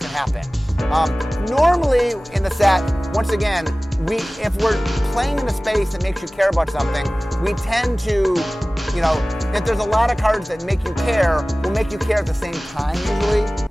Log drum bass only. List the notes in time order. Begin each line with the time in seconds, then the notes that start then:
0.27 A1
0.53 G#1
0.69 A#1
0.80 B1
1.06 B1
1.58 B1
2.36 D2
2.62 C#2
2.88 C#2
3.14 C#2
3.66 C#2
4.44 B1
4.71 G1
4.86 A1
4.97 G1
5.23 G1
5.75 G1
6.53 A1
6.79 A#1
7.05 A#1
7.32 A#1
7.84 A#1
8.62 A#1
8.88 F#1
9.03 G#1
9.14 B1
9.41 B1
9.92 B1
10.70 D2
10.97 C#2
11.23 C#2
11.49 C#2
12.01 C#2
12.79 B1
13.05 G1
13.21 A1
13.32 G1
13.57 G1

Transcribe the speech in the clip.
can happen. Um, normally in the set, once again, we if we're playing in a space that makes you care about something, we tend to, you know, if there's a lot of cards that make you care, will make you care at the same time usually.